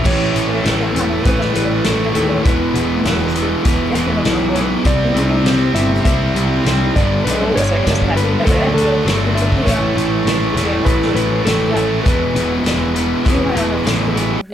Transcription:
<<
  \new Staff \with { instrumentName = "Electric slide guitar" } { \time 4/4 \key e \dorian \tempo 4 = 100 cis''2 b'8 b'8 a'8 a'8 | b'2 r2 | d''4. e''8 e''4. d''8 | b'8 cis''4 b'8 a'8 a'4 e''8 |
cis''2 b'8 b'8 a'8 a'8 | b'2 r2 | }
  \new Staff \with { instrumentName = "Twelve-string acoustic guitar" } { \time 4/4 \key e \dorian <a, e b cis' e'>4 <e b e'>4 <a, e b cis' e'>4 cis'4 | <e, b, e gis b e'>4 <e gis b e'>8 <e gis b e'>8 <e, b, e gis b e'>4 <e gis b e'>4 | <c e g d' e'>4 <e e'>8 <g e'>8 <c e g d'>4 <e g d' e'>8 <g, d g b d' g'>8~ | <g, d g b d' g'>4 <g b d' g'>8 <g b d' g'>8 <d a d' fis'>4 <d a fis'>8 <a d' fis'>8 |
<a, e b cis' e'>4 <e b cis' e'>8 <b cis' e'>8 <a, e b cis' e'>4 <e b e'>4 | <e, b, e gis b gis'>4 e4 <e, b, e gis b gis'>4 <e gis b gis'>4 | }
  \new Staff \with { instrumentName = "Overdriven electric guitar" } { \time 4/4 \key e \dorian <a, e a cis' e'>8 <a, e a cis' e'>8 <a, e a cis' e'>8 <a, e a cis' e'>8 <a, e a cis' e'>8 <a, e a cis' e'>8 <a, e a cis' e'>8 <a, e a cis' e'>8 | <e gis b e'>8 <e gis b e'>8 <e gis b e'>8 <e gis b e'>8 <e gis b e'>8 <e gis b e'>8 <e gis b e'>8 <e gis b e'>8 | <c g c' e'>8 <c g c' e'>8 <c g c' e'>8 <c g c' e'>8 <c g c' e'>8 <c g c' e'>8 <c g c' e'>8 <g, d g b d'>8 | <g, d g b d'>8 <g, d g b d'>8 <g, d g b d'>8 <g, d g b d'>8 <d fis a d'>8 <d fis a d'>8 <d fis a d'>8 <d fis a d'>8 |
<a, e a cis' e'>8 <a, e a cis' e'>8 <a, e a cis' e'>8 <a, e a cis' e'>8 <a, e a cis' e'>8 <a, e a cis' e'>8 <a, e a cis' e'>8 <a, e a cis' e'>8 | <e gis b e'>8 <e gis b e'>8 <e gis b e'>8 <e gis b e'>8 <e gis b e'>8 <e gis b e'>8 <e gis b e'>8 <e gis b e'>8 | }
  \new Staff \with { instrumentName = "Overdriven electric guitar" } { \clef bass \time 4/4 \key e \dorian <a, e a>8 <a, e a>8 <a, e a>8 <a, e a>8 <a, e a>8 <a, e a>8 <a, e a>8 <a, e a>8 | <e, b, e>8 <e, b, e>8 <e, b, e>8 <e, b, e>8 <e, b, e>8 <e, b, e>8 <e, b, e>8 <e, b, e>8 | <c g c'>8 <c g c'>8 <c g c'>8 <c g c'>8 <c g c'>8 <c g c'>8 <c g c'>8 <g, d g>8 | <g, d g>8 <g, d g>8 <g, d g>8 <g, d g>8 <d a d'>8 <d a d'>8 <d a d'>8 <d a d'>8 |
<a, e a>8 <a, e a>8 <a, e a>8 <a, e a>8 <a, e a>8 <a, e a>8 <a, e a>8 <a, e a>8 | <e, b, e>8 <e, b, e>8 <e, b, e>8 <e, b, e>8 <e, b, e>8 <e, b, e>8 <e, b, e>8 <e, b, e>8 | }
  \new Staff \with { instrumentName = "Picked electric bass" } { \clef bass \time 4/4 \key e \dorian a,,8 a,,8 a,,8 e,,8 a,,8 a,,8 a,,8 dis,8 | e,,8 e,,8 e,,4 e,,8 e,,8 b,,4 | c,8 c,8 c,8 g,,8 c,8 c,8 c,8 g,,8 | b,,8 g,,8 g,,4 d,8 d,8 g,,4 |
a,,8 a,,8 a,,8 e,,8 a,,8 a,,8 a,,8 a,,8 | e,,8 e,,8 e,,4 e,,8 e,,8 a,,4 | }
  \new DrumStaff \with { instrumentName = "Drums" } \drummode { \time 4/4 <cymc bd>8 hh8 <hh sn>8 hh8 <hh bd>16 sn16 hh8 <hh sn>8 hh8 | <hh bd>8 hh8 <hh sn>8 hh8 <hh bd>8 hh8 <hh sn>8 hh8 | <hh bd>8 hh8 <hh sn>8 hh8 <hh bd>8 hh8 <hh sn>8 <hh bd>8 | hh8 hh8 <hh bd sn>16 bd16 hh8 <hh bd>8 hh8 <hh sn>8 hh16 bd16 |
<hh bd>8 hh8 <hh sn>8 <hh sn>8 <hh bd>16 sn16 hh8 <hh sn>8 hh8 | <hh bd>8 hh8 <hh sn>8 hh8 <hh bd>8 hh8 <hh sn>8 hh8 | }
>>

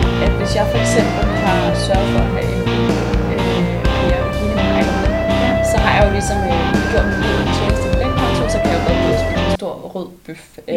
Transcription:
<<
  \new Staff \with { instrumentName = "Lead electric guitar" } { \time 4/4 \key bes \lydian \tempo 4 = 125 bes'8. d''8. e''8 f''8 e''4 d''8 | bes'2.~ bes'8 r8 | c''8. d''8. e''8 g''8 e''4 e''8 | g''2.~ g''8 r8 |
c''8. d''8. e''8 f''8 e''4 d''8 | }
  \new Staff \with { instrumentName = "Overdriven electric guitar" } { \clef bass \time 4/4 \key bes \lydian <bes, f bes>8 r4 <bes, f bes>8 r4 <bes, f bes>8 r8 | <bes, f bes>8 r4 <bes, f bes>8 r4 <bes, f bes>8 r8 | <c, g, c>8 r4 <c, g, c>8 r4 <c, g, c>8 r8 | <c, g, c>8 r4 <c, g, c>8 r4 <c, g, c>8 <f, c f>8 |
r4 <f, c f>8 r4 <f, c f>8 r8 <f, c f>8 | }
  \new Staff \with { instrumentName = "Overdriven electric guitar" } { \clef bass \time 4/4 \key bes \lydian <bes, f bes>8 r4 <bes, f bes>8 r4 <bes, f bes>8 r8 | <bes, f bes>8 r4 <bes, f bes>8 r4 <bes, f bes>8 r8 | <c, g, c>8 r4 <c, g, c>8 r4 <c, g, c>8 r8 | <c, g, c>8 r4 <c, g, c>8 r4 <c, g, c>8 <f, c f>8 |
r4 <f, c f>8 r4 <f, c f>8 r8 <f, c f>8 | }
  \new Staff \with { instrumentName = "Picked electric bass" } { \clef bass \time 4/4 \key bes \lydian bes,,8 bes,,8 bes,,8 bes,,8 bes,,8 bes,,8 bes,,8 bes,,8 | bes,,8 bes,,8 bes,,8 bes,,8 bes,,8 bes,,8 bes,,8 bes,,8 | c,,8 c,,8 c,,8 c,,8 c,,8 c,,8 c,,8 c,,8 | c,,8 c,,8 c,,8 c,,8 c,,8 c,,8 c,,8 f,,8 |
f,,8 f,,8 f,,8 f,,8 f,,8 f,,8 f,,8 f,,8 | }
  \new DrumStaff \with { instrumentName = "Drums" } \drummode { \time 4/4 <hho bd>8 bd8 hho4 <hho sn>8 bd16 sn16 hho4 | <hho bd>8 bd8 hho4 <hho sn>8 bd8 hho4 | <hho bd>8 bd8 hho4 <hho sn>8 bd8 hho4 | <hho bd>8 bd8 hho4 <hho sn>8 bd16 sn16 hho4 |
<hho bd>8 bd8 hho4 <hho sn>8 bd16 sn16 hho4 | }
>>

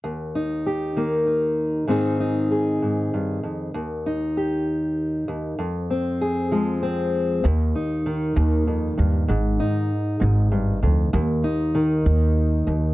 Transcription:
<<
  \new Staff \with { instrumentName = "Steel-string acoustic guitar" } { \clef bass \time 6/8 \key ees \major \tempo 4. = 65 << { r8 ees'8 g'8 bes8 ees'4 | <ees c' ees' aes'>8 ees'8 aes'2 | r8 ees'8 g'2 | r8 c'8 aes'8 aes8 c'4 |
r8 ees'2~ ees'8 | r8 ees'2~ ees'8 | r8 ees'2~ ees'8 | } \\ { ees,4. ees4. | aes,4. aes,8 g,8 f,8 | ees,2~ ees,8 ees,8 | f,4. f4. |
ees,4 ees8 ees,8 f,8 g,8 | aes,4. aes,8 g,8 f,8 | ees,4 ees4. ees,8 | } >> }
  \new Staff \with { instrumentName = "Upright bass" } { \clef bass \time 6/8 \key ees \major r2. | r2. | r2. | r2. |
ees,8 r4 ees,4 ees,8 | aes,,8 r4 aes,,4 d,8 | ees,8 r4 ees,4 ees,8 | }
>>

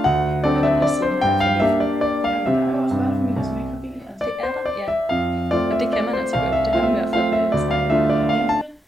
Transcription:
\new Staff \with { instrumentName = "Grand piano" } { \time 3/4 \key f \major \tempo 4 = 149 << { fis''4 d''8 e''8 d''8 c''8 | g''8 f''8 e''8 d''8 d''8 f''8 | e''2.~ | e''4 d''8 c''8 d''8 e''8 |
f''4 d''8 e''8 d''8 c''8 | f''8 e''8 f''16 e''8. f''8 e''8 | d''8 f''8 e''8 d''8 f''8 a''8 | } \\ { d,4 <c' d' a'>2 | g,4 <bes d' g'>2 | <c c' g'>4 g,4 c,4 | r2. |
f,4 <a c' f'>2 | c,4 <a c' f'>4 <a c' f'>4 | d,4 <a d' f'>2 | } >> }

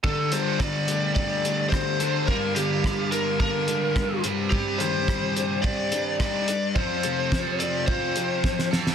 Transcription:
<<
  \new Staff \with { instrumentName = "Lead electric guitar" } { \time 4/4 \key d \phrygian \tempo 4 = 107 a'8 c''8 d''4 d''4 c''4 | bes'8 g'4 bes'8 bes'4. r8 | g'8 c''4. d''4 d''4 | c''4. d''8 c''4. r8 | }
  \new Staff \with { instrumentName = "Overdriven electric guitar" } { \time 4/4 \key d \phrygian <d g d' a'>2.~ <d g d' a'>8 <d g d' a'>8 | <g, d g bes d'>2.~ <g, d g bes d'>8 <g c' g'>8~ | <g c' g'>2. <g c' ees' g'>8 r8 | <f c' f' a'>2.~ <f c' f' a'>8 <f c' f' a'>8 | }
  \new Staff \with { instrumentName = "Distorted electric guitar" } { \clef bass \time 4/4 \key d \phrygian d8 g8 d8 a8 d'8 a8 d8 a8 | g,8 d8 g8 d'8 a'8 d'8 g8 g,8 | g,8 ees8 g8 d'8 g'8 d'8 g8 d'8 | f,8 c8 f8 c'8 f'8 c'8 f8 c'8 | }
  \new DrumStaff \with { instrumentName = "Drums" } \drummode { \time 4/4 bd8 hh8 <bd ss>8 hh8 bd8 hh8 <bd ss>8 hh8 | bd8 hh8 <bd ss>8 hh8 bd8 hh8 <bd ss>8 hh8 | bd8 hh8 <bd ss>8 hh8 bd8 hh8 <bd ss>8 hh8 | bd8 hh8 <bd sn>8 hh8 bd8 hh8 <bd sn>16 sn16 sn16 sn16 | }
>>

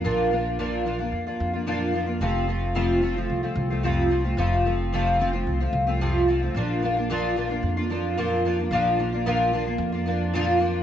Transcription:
<<
  \new Staff \with { instrumentName = "Twelve-string acoustic guitar" } { \time 4/4 \key bes \major \tempo 4 = 111 <bes, f bes d' f'>8 <f bes d' f'>8 <bes, f bes d' f'>8 <f bes d' f'>16 <bes d' f'>8 <bes d' f'>8 <bes d' f'>16 <bes, f bes d' f'>8 <f bes d' f'>16 <bes d' f'>16 | <f, c f a c' f'>8 <f a c' f'>8 <f, c f a c' f'>8 <f a c' f'>16 <f a c' f'>8 <f a c' f'>8 <f a c' f'>16 <f, c f a c' f'>8 <f a c' f'>16 <f a c' f'>16 | <f, c f a c' f'>8 <f a c' f'>8 <f, c f a c' f'>8 <f a c' f'>16 <f a c' f'>8 <f a c' f'>8 <f a c' f'>16 <f, c f a c' f'>8 <f a c' f'>16 <f a c' f'>16 | <bes, f bes d' f'>8 <f bes d' f'>16 <bes d' f'>16 <bes, f bes d' f'>8 <f bes d' f'>16 <bes d' f'>8 <bes d' f'>16 <f bes d' f'>8 <bes, f bes d' f'>8 <f bes d' f'>16 <bes d' f'>16 |
<bes, f bes d' f'>8 <f bes d' f'>16 <bes d' f'>16 <bes, f bes d' f'>8 <f bes d' f'>16 <bes d' f'>8 <bes d' f'>16 <f bes d' f'>8 <bes, f bes d' f'>8 <f bes d' f'>8 | }
  \new Staff \with { instrumentName = "Upright bass" } { \clef bass \time 4/4 \key bes \major bes,,2 f,8 f,4. | f,,2 c,8 c,4. | f,,2 c,8 c,4. | bes,,2 f,2 |
bes,,2 f,2 | }
>>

